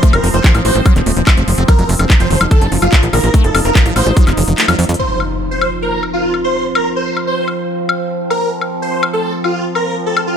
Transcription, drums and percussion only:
0.03 kick, closed hi-hat
0.13 closed hi-hat, high woodblock
0.24 open hi-hat
0.34 closed hi-hat
0.44 kick, clap, closed hi-hat
0.55 closed hi-hat, high woodblock
0.65 open hi-hat
0.75 closed hi-hat
0.86 kick, closed hi-hat, high woodblock
0.96 clap, closed hi-hat
1.06 open hi-hat
1.17 closed hi-hat
1.27 kick, clap, closed hi-hat, high woodblock
1.37 closed hi-hat
1.48 open hi-hat
1.58 closed hi-hat
1.68 kick, closed hi-hat, high woodblock
1.79 closed hi-hat
1.89 open hi-hat
1.99 closed hi-hat, high woodblock
2.10 kick, clap, closed hi-hat
2.20 closed hi-hat
2.30 open hi-hat
2.41 closed hi-hat, high woodblock
2.51 kick, closed hi-hat
2.61 closed hi-hat
2.72 open hi-hat
2.82 closed hi-hat, high woodblock
2.92 kick, clap, closed hi-hat
3.03 closed hi-hat
3.13 open hi-hat, high woodblock
3.24 closed hi-hat
3.34 kick, closed hi-hat
3.44 closed hi-hat
3.55 open hi-hat, high woodblock
3.65 closed hi-hat
3.75 kick, clap, closed hi-hat
3.86 closed hi-hat
3.96 open hi-hat, high woodblock
4.06 closed hi-hat
4.17 kick, closed hi-hat
4.27 clap, closed hi-hat, high woodblock
4.37 open hi-hat
4.48 closed hi-hat
4.58 clap, closed hi-hat
4.68 closed hi-hat, high woodblock
4.79 closed hi-hat, open hi-hat
4.84 closed hi-hat
4.89 closed hi-hat
4.94 closed hi-hat
5.20 high woodblock
5.61 high woodblock
6.03 high woodblock
6.34 high woodblock
6.75 high woodblock
7.17 high woodblock
7.48 high woodblock
7.89 high woodblock
8.30 high woodblock
8.61 high woodblock
9.03 high woodblock
9.44 high woodblock
9.75 high woodblock
10.17 high woodblock

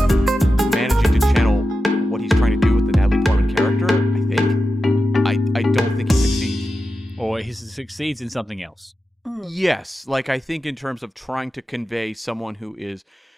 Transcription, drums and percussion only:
0.09 kick, low conga, shaker
0.27 shaker
0.40 kick, high conga, shaker
0.59 high conga, shaker
0.72 cross-stick, shaker
0.90 shaker
1.05 kick, cross-stick, high conga, low conga, shaker
1.21 shaker
1.36 kick, cross-stick
1.85 cross-stick
2.31 kick, cross-stick
2.62 kick
2.94 kick
3.26 kick, cross-stick
3.57 cross-stick
3.89 cross-stick
4.38 cross-stick
5.78 cross-stick
6.10 kick, crash

